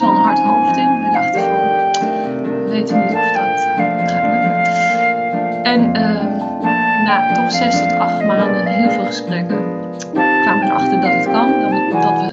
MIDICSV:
0, 0, Header, 1, 5, 480
1, 0, Start_track
1, 0, Key_signature, -2, "major"
1, 0, Tempo, 439883
1, 1467, Time_signature, 4, 2, 24, 8
1, 13414, End_track
2, 0, Start_track
2, 0, Title_t, "Flute"
2, 0, Program_c, 0, 73
2, 0, Note_on_c, 0, 82, 90
2, 304, Note_on_c, 0, 80, 95
2, 320, Note_off_c, 0, 82, 0
2, 1255, Note_on_c, 0, 77, 74
2, 1271, Note_off_c, 0, 80, 0
2, 1503, Note_on_c, 0, 79, 87
2, 1519, Note_off_c, 0, 77, 0
2, 2447, Note_off_c, 0, 79, 0
2, 3192, Note_on_c, 0, 77, 77
2, 3396, Note_off_c, 0, 77, 0
2, 3425, Note_on_c, 0, 81, 96
2, 3658, Note_on_c, 0, 79, 91
2, 3675, Note_off_c, 0, 81, 0
2, 4139, Note_on_c, 0, 77, 88
2, 4155, Note_off_c, 0, 79, 0
2, 6767, Note_off_c, 0, 77, 0
2, 7243, Note_on_c, 0, 81, 101
2, 7732, Note_on_c, 0, 79, 88
2, 7748, Note_off_c, 0, 81, 0
2, 8202, Note_off_c, 0, 79, 0
2, 8213, Note_on_c, 0, 77, 92
2, 8955, Note_on_c, 0, 75, 76
2, 8972, Note_off_c, 0, 77, 0
2, 9204, Note_on_c, 0, 74, 81
2, 9221, Note_off_c, 0, 75, 0
2, 9451, Note_on_c, 0, 77, 72
2, 9468, Note_off_c, 0, 74, 0
2, 9901, Note_off_c, 0, 77, 0
2, 11099, Note_on_c, 0, 81, 105
2, 11591, Note_on_c, 0, 79, 88
2, 11607, Note_off_c, 0, 81, 0
2, 12059, Note_on_c, 0, 77, 80
2, 12076, Note_off_c, 0, 79, 0
2, 12282, Note_off_c, 0, 77, 0
2, 12298, Note_on_c, 0, 79, 82
2, 12787, Note_on_c, 0, 81, 79
2, 12804, Note_off_c, 0, 79, 0
2, 13005, Note_off_c, 0, 81, 0
2, 13023, Note_on_c, 0, 80, 81
2, 13414, Note_off_c, 0, 80, 0
2, 13414, End_track
3, 0, Start_track
3, 0, Title_t, "Tine electric piano"
3, 0, Program_c, 1, 4
3, 0, Control_c, 1, 64, 127
3, 0, Note_on_c, 1, 61, 50
3, 0, Note_on_c, 1, 63, 52
3, 0, Note_on_c, 1, 72, 48
3, 0, Note_on_c, 1, 77, 56
3, 1417, Note_off_c, 1, 63, 0
3, 1424, Note_off_c, 1, 72, 0
3, 1437, Note_off_c, 1, 61, 0
3, 1451, Note_off_c, 1, 77, 0
3, 1457, Note_on_c, 1, 67, 42
3, 1472, Note_on_c, 1, 69, 38
3, 1482, Control_c, 1, 64, 0
3, 1489, Note_on_c, 1, 74, 41
3, 1507, Note_on_c, 1, 77, 49
3, 1698, Control_c, 1, 64, 127
3, 3347, Note_off_c, 1, 67, 0
3, 3354, Note_off_c, 1, 69, 0
3, 3363, Note_off_c, 1, 74, 0
3, 3370, Note_on_c, 1, 62, 44
3, 3372, Note_off_c, 1, 77, 0
3, 3389, Note_on_c, 1, 69, 42
3, 3405, Control_c, 1, 64, 0
3, 3414, Note_on_c, 1, 58, 38
3, 3438, Note_on_c, 1, 77, 53
3, 3601, Control_c, 1, 64, 127
3, 6522, Note_off_c, 1, 77, 0
3, 6535, Note_on_c, 1, 77, 47
3, 6748, Note_off_c, 1, 77, 0
3, 6764, Note_on_c, 1, 79, 46
3, 6982, Note_off_c, 1, 79, 0
3, 7000, Note_on_c, 1, 81, 46
3, 7179, Note_off_c, 1, 62, 0
3, 7189, Note_off_c, 1, 69, 0
3, 7202, Note_off_c, 1, 58, 0
3, 7205, Note_on_c, 1, 62, 45
3, 7220, Note_off_c, 1, 81, 0
3, 7226, Note_on_c, 1, 69, 38
3, 7244, Note_on_c, 1, 58, 42
3, 7245, Control_c, 1, 64, 0
3, 7267, Note_on_c, 1, 77, 50
3, 7437, Control_c, 1, 64, 127
3, 9099, Note_off_c, 1, 62, 0
3, 9110, Note_off_c, 1, 69, 0
3, 9119, Note_off_c, 1, 58, 0
3, 9123, Note_on_c, 1, 62, 46
3, 9131, Note_off_c, 1, 77, 0
3, 9141, Note_on_c, 1, 70, 43
3, 9162, Note_on_c, 1, 71, 43
3, 9166, Control_c, 1, 64, 0
3, 9179, Note_on_c, 1, 80, 51
3, 9377, Control_c, 1, 64, 127
3, 11016, Note_off_c, 1, 62, 0
3, 11025, Note_off_c, 1, 70, 0
3, 11036, Note_off_c, 1, 71, 0
3, 11045, Note_off_c, 1, 80, 0
3, 11055, Note_on_c, 1, 63, 46
3, 11077, Note_on_c, 1, 67, 41
3, 11081, Control_c, 1, 64, 0
3, 11096, Note_on_c, 1, 72, 39
3, 11124, Note_on_c, 1, 77, 50
3, 11284, Control_c, 1, 64, 127
3, 12470, Note_off_c, 1, 63, 0
3, 12481, Note_off_c, 1, 67, 0
3, 12491, Note_off_c, 1, 72, 0
3, 12505, Note_off_c, 1, 77, 0
3, 12510, Note_on_c, 1, 63, 32
3, 12524, Note_on_c, 1, 67, 29
3, 12531, Note_on_c, 1, 72, 30
3, 12542, Note_on_c, 1, 77, 35
3, 12963, Note_on_c, 1, 64, 45
3, 12986, Note_off_c, 1, 63, 0
3, 12987, Note_on_c, 1, 68, 41
3, 12994, Note_off_c, 1, 67, 0
3, 12997, Note_off_c, 1, 72, 0
3, 12998, Control_c, 1, 64, 0
3, 13003, Note_off_c, 1, 77, 0
3, 13004, Note_on_c, 1, 74, 42
3, 13028, Note_on_c, 1, 78, 50
3, 13212, Control_c, 1, 64, 127
3, 13414, Note_off_c, 1, 64, 0
3, 13414, Note_off_c, 1, 68, 0
3, 13414, Note_off_c, 1, 74, 0
3, 13414, Note_off_c, 1, 78, 0
3, 13414, End_track
4, 0, Start_track
4, 0, Title_t, "Nylon-string guitar"
4, 0, Program_c, 2, 24
4, 0, Note_on_c, 2, 49, 56
4, 21, Note_on_c, 2, 53, 52
4, 26, Note_on_c, 2, 60, 50
4, 32, Note_on_c, 2, 63, 53
4, 479, Note_off_c, 2, 49, 0
4, 489, Note_on_c, 2, 44, 67
4, 706, Note_off_c, 2, 53, 0
4, 708, Note_off_c, 2, 60, 0
4, 711, Note_off_c, 2, 63, 0
4, 729, Note_on_c, 2, 53, 45
4, 736, Note_on_c, 2, 60, 51
4, 747, Note_on_c, 2, 63, 55
4, 1420, Note_off_c, 2, 53, 0
4, 1424, Note_off_c, 2, 60, 0
4, 1429, Note_off_c, 2, 63, 0
4, 1435, Note_off_c, 2, 44, 0
4, 1470, Note_on_c, 2, 51, 48
4, 1471, Note_on_c, 2, 41, 55
4, 1471, Note_on_c, 2, 57, 47
4, 1481, Note_on_c, 2, 62, 50
4, 1946, Note_off_c, 2, 51, 0
4, 1948, Note_off_c, 2, 57, 0
4, 1950, Note_off_c, 2, 62, 0
4, 2185, Note_on_c, 2, 51, 52
4, 2193, Note_on_c, 2, 57, 60
4, 2200, Note_on_c, 2, 62, 62
4, 2407, Note_off_c, 2, 41, 0
4, 2439, Note_on_c, 2, 48, 60
4, 2630, Note_off_c, 2, 51, 0
4, 2631, Note_off_c, 2, 57, 0
4, 2636, Note_off_c, 2, 62, 0
4, 2662, Note_on_c, 2, 51, 54
4, 2671, Note_on_c, 2, 57, 51
4, 2679, Note_on_c, 2, 62, 55
4, 3108, Note_off_c, 2, 51, 0
4, 3112, Note_off_c, 2, 57, 0
4, 3116, Note_off_c, 2, 62, 0
4, 3154, Note_on_c, 2, 53, 57
4, 3156, Note_on_c, 2, 57, 55
4, 3159, Note_on_c, 2, 62, 65
4, 3371, Note_off_c, 2, 48, 0
4, 3389, Note_on_c, 2, 46, 64
4, 3835, Note_off_c, 2, 53, 0
4, 3835, Note_off_c, 2, 57, 0
4, 3836, Note_off_c, 2, 62, 0
4, 4111, Note_on_c, 2, 53, 58
4, 4116, Note_on_c, 2, 57, 54
4, 4117, Note_on_c, 2, 62, 66
4, 4327, Note_off_c, 2, 46, 0
4, 4357, Note_on_c, 2, 41, 64
4, 4554, Note_off_c, 2, 53, 0
4, 4555, Note_off_c, 2, 57, 0
4, 4556, Note_off_c, 2, 62, 0
4, 4605, Note_on_c, 2, 53, 53
4, 4609, Note_on_c, 2, 57, 57
4, 4617, Note_on_c, 2, 62, 56
4, 4800, Note_off_c, 2, 53, 0
4, 4802, Note_off_c, 2, 57, 0
4, 4806, Note_off_c, 2, 62, 0
4, 4839, Note_on_c, 2, 53, 51
4, 4849, Note_on_c, 2, 57, 54
4, 4855, Note_on_c, 2, 62, 58
4, 5291, Note_off_c, 2, 41, 0
4, 5329, Note_on_c, 2, 46, 57
4, 5759, Note_off_c, 2, 53, 0
4, 5761, Note_off_c, 2, 57, 0
4, 5766, Note_off_c, 2, 62, 0
4, 5807, Note_on_c, 2, 53, 54
4, 5814, Note_on_c, 2, 57, 48
4, 5816, Note_on_c, 2, 62, 50
4, 6257, Note_off_c, 2, 46, 0
4, 6283, Note_on_c, 2, 41, 66
4, 6483, Note_off_c, 2, 53, 0
4, 6484, Note_off_c, 2, 57, 0
4, 6486, Note_off_c, 2, 62, 0
4, 6528, Note_on_c, 2, 53, 56
4, 6537, Note_on_c, 2, 57, 51
4, 6540, Note_on_c, 2, 62, 54
4, 6722, Note_off_c, 2, 53, 0
4, 6727, Note_off_c, 2, 57, 0
4, 6727, Note_off_c, 2, 62, 0
4, 6764, Note_on_c, 2, 53, 49
4, 6773, Note_on_c, 2, 57, 47
4, 6776, Note_on_c, 2, 62, 52
4, 7200, Note_off_c, 2, 53, 0
4, 7205, Note_off_c, 2, 57, 0
4, 7205, Note_off_c, 2, 62, 0
4, 7214, Note_off_c, 2, 41, 0
4, 7236, Note_on_c, 2, 46, 60
4, 7238, Note_on_c, 2, 53, 44
4, 7245, Note_on_c, 2, 57, 46
4, 7250, Note_on_c, 2, 62, 58
4, 7915, Note_off_c, 2, 53, 0
4, 7920, Note_off_c, 2, 57, 0
4, 7923, Note_off_c, 2, 62, 0
4, 7952, Note_on_c, 2, 53, 55
4, 7957, Note_on_c, 2, 57, 49
4, 7961, Note_on_c, 2, 62, 60
4, 8171, Note_off_c, 2, 46, 0
4, 8202, Note_on_c, 2, 41, 63
4, 8395, Note_off_c, 2, 53, 0
4, 8396, Note_off_c, 2, 57, 0
4, 8396, Note_off_c, 2, 62, 0
4, 8432, Note_on_c, 2, 53, 52
4, 8440, Note_on_c, 2, 57, 56
4, 8443, Note_on_c, 2, 62, 60
4, 9113, Note_off_c, 2, 53, 0
4, 9117, Note_off_c, 2, 62, 0
4, 9118, Note_off_c, 2, 57, 0
4, 9132, Note_off_c, 2, 41, 0
4, 9152, Note_on_c, 2, 46, 56
4, 9152, Note_on_c, 2, 56, 46
4, 9156, Note_on_c, 2, 59, 53
4, 9159, Note_on_c, 2, 62, 55
4, 9592, Note_off_c, 2, 56, 0
4, 9594, Note_off_c, 2, 59, 0
4, 9594, Note_off_c, 2, 62, 0
4, 9647, Note_on_c, 2, 56, 49
4, 9649, Note_on_c, 2, 59, 47
4, 9651, Note_on_c, 2, 62, 56
4, 10088, Note_off_c, 2, 46, 0
4, 10116, Note_on_c, 2, 53, 65
4, 10320, Note_off_c, 2, 56, 0
4, 10320, Note_off_c, 2, 59, 0
4, 10322, Note_off_c, 2, 62, 0
4, 10359, Note_on_c, 2, 56, 51
4, 10361, Note_on_c, 2, 59, 56
4, 10366, Note_on_c, 2, 62, 58
4, 11035, Note_off_c, 2, 56, 0
4, 11035, Note_off_c, 2, 59, 0
4, 11038, Note_off_c, 2, 62, 0
4, 11048, Note_off_c, 2, 53, 0
4, 11075, Note_on_c, 2, 51, 60
4, 11080, Note_on_c, 2, 65, 48
4, 11082, Note_on_c, 2, 60, 48
4, 11087, Note_on_c, 2, 67, 56
4, 11754, Note_off_c, 2, 65, 0
4, 11755, Note_off_c, 2, 60, 0
4, 11758, Note_off_c, 2, 67, 0
4, 11791, Note_on_c, 2, 60, 52
4, 11796, Note_on_c, 2, 65, 56
4, 11804, Note_on_c, 2, 67, 65
4, 12006, Note_off_c, 2, 51, 0
4, 12028, Note_on_c, 2, 46, 65
4, 12230, Note_off_c, 2, 60, 0
4, 12232, Note_off_c, 2, 65, 0
4, 12236, Note_off_c, 2, 67, 0
4, 12281, Note_on_c, 2, 60, 57
4, 12285, Note_on_c, 2, 65, 49
4, 12287, Note_on_c, 2, 67, 62
4, 12954, Note_off_c, 2, 60, 0
4, 12955, Note_off_c, 2, 65, 0
4, 12957, Note_off_c, 2, 67, 0
4, 12961, Note_off_c, 2, 46, 0
4, 12990, Note_on_c, 2, 52, 64
4, 12995, Note_on_c, 2, 56, 50
4, 12999, Note_on_c, 2, 62, 46
4, 13001, Note_on_c, 2, 66, 61
4, 13414, Note_off_c, 2, 52, 0
4, 13414, Note_off_c, 2, 56, 0
4, 13414, Note_off_c, 2, 62, 0
4, 13414, Note_off_c, 2, 66, 0
4, 13414, End_track
5, 0, Start_track
5, 0, Title_t, "Drums"
5, 20, Note_on_c, 9, 82, 49
5, 129, Note_off_c, 9, 82, 0
5, 260, Note_on_c, 9, 82, 59
5, 369, Note_off_c, 9, 82, 0
5, 495, Note_on_c, 9, 82, 54
5, 604, Note_off_c, 9, 82, 0
5, 740, Note_on_c, 9, 82, 25
5, 849, Note_off_c, 9, 82, 0
5, 1221, Note_on_c, 9, 82, 53
5, 1330, Note_off_c, 9, 82, 0
5, 1460, Note_on_c, 9, 82, 57
5, 1569, Note_off_c, 9, 82, 0
5, 1701, Note_on_c, 9, 82, 27
5, 1810, Note_off_c, 9, 82, 0
5, 1947, Note_on_c, 9, 82, 48
5, 2056, Note_off_c, 9, 82, 0
5, 2185, Note_on_c, 9, 82, 60
5, 2294, Note_off_c, 9, 82, 0
5, 2422, Note_on_c, 9, 82, 50
5, 2531, Note_off_c, 9, 82, 0
5, 2664, Note_on_c, 9, 82, 26
5, 2773, Note_off_c, 9, 82, 0
5, 2913, Note_on_c, 9, 82, 48
5, 3022, Note_off_c, 9, 82, 0
5, 3142, Note_on_c, 9, 82, 58
5, 3251, Note_off_c, 9, 82, 0
5, 3388, Note_on_c, 9, 82, 57
5, 3497, Note_off_c, 9, 82, 0
5, 3628, Note_on_c, 9, 82, 27
5, 3737, Note_off_c, 9, 82, 0
5, 3861, Note_on_c, 9, 82, 51
5, 3970, Note_off_c, 9, 82, 0
5, 4102, Note_on_c, 9, 82, 59
5, 4212, Note_off_c, 9, 82, 0
5, 4340, Note_on_c, 9, 82, 56
5, 4449, Note_off_c, 9, 82, 0
5, 4579, Note_on_c, 9, 82, 26
5, 4688, Note_off_c, 9, 82, 0
5, 4820, Note_on_c, 9, 82, 49
5, 4929, Note_off_c, 9, 82, 0
5, 5063, Note_on_c, 9, 82, 57
5, 5172, Note_off_c, 9, 82, 0
5, 5308, Note_on_c, 9, 82, 55
5, 5417, Note_off_c, 9, 82, 0
5, 5549, Note_on_c, 9, 82, 25
5, 5658, Note_off_c, 9, 82, 0
5, 5783, Note_on_c, 9, 82, 48
5, 5892, Note_off_c, 9, 82, 0
5, 6016, Note_on_c, 9, 82, 60
5, 6125, Note_off_c, 9, 82, 0
5, 6258, Note_on_c, 9, 82, 55
5, 6367, Note_off_c, 9, 82, 0
5, 6497, Note_on_c, 9, 82, 24
5, 6606, Note_off_c, 9, 82, 0
5, 6972, Note_on_c, 9, 82, 58
5, 7081, Note_off_c, 9, 82, 0
5, 7209, Note_on_c, 9, 82, 53
5, 7318, Note_off_c, 9, 82, 0
5, 7454, Note_on_c, 9, 82, 26
5, 7563, Note_off_c, 9, 82, 0
5, 7934, Note_on_c, 9, 82, 59
5, 8043, Note_off_c, 9, 82, 0
5, 8176, Note_on_c, 9, 82, 55
5, 8285, Note_off_c, 9, 82, 0
5, 8418, Note_on_c, 9, 82, 26
5, 8527, Note_off_c, 9, 82, 0
5, 8658, Note_on_c, 9, 82, 46
5, 8767, Note_off_c, 9, 82, 0
5, 8905, Note_on_c, 9, 82, 60
5, 9014, Note_off_c, 9, 82, 0
5, 9152, Note_on_c, 9, 82, 58
5, 9261, Note_off_c, 9, 82, 0
5, 9394, Note_on_c, 9, 82, 25
5, 9503, Note_off_c, 9, 82, 0
5, 9870, Note_on_c, 9, 82, 63
5, 9979, Note_off_c, 9, 82, 0
5, 10116, Note_on_c, 9, 82, 57
5, 10225, Note_off_c, 9, 82, 0
5, 10358, Note_on_c, 9, 82, 26
5, 10468, Note_off_c, 9, 82, 0
5, 10835, Note_on_c, 9, 82, 58
5, 10944, Note_off_c, 9, 82, 0
5, 11074, Note_on_c, 9, 82, 54
5, 11183, Note_off_c, 9, 82, 0
5, 11321, Note_on_c, 9, 82, 27
5, 11430, Note_off_c, 9, 82, 0
5, 11798, Note_on_c, 9, 82, 59
5, 11907, Note_off_c, 9, 82, 0
5, 12036, Note_on_c, 9, 82, 56
5, 12145, Note_off_c, 9, 82, 0
5, 12282, Note_on_c, 9, 82, 25
5, 12391, Note_off_c, 9, 82, 0
5, 12505, Note_on_c, 9, 82, 51
5, 12614, Note_off_c, 9, 82, 0
5, 12746, Note_on_c, 9, 82, 55
5, 12855, Note_off_c, 9, 82, 0
5, 12980, Note_on_c, 9, 82, 60
5, 13089, Note_off_c, 9, 82, 0
5, 13228, Note_on_c, 9, 82, 27
5, 13337, Note_off_c, 9, 82, 0
5, 13414, End_track
0, 0, End_of_file